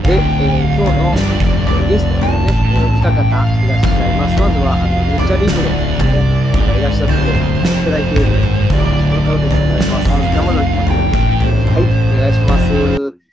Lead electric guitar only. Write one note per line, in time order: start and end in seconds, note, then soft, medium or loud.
0.05 0.66 G5 loud
0.66 0.85 F5 loud
0.85 1.11 F5 loud
1.13 1.66 D5 loud
1.68 2.18 D5 medium
2.23 3.04 A5 loud
3.04 3.31 G5 medium
3.31 3.84 F5 loud
3.85 4.37 F5 medium
4.38 5.15 F5 loud
5.19 6.00 D5 medium
6.01 7.12 D5 medium
7.10 8.68 C5 medium
8.74 9.49 D5 medium
9.54 10.04 D5 medium
10.09 10.85 F5 loud
10.90 11.44 G5 medium
11.44 12.97 C5 medium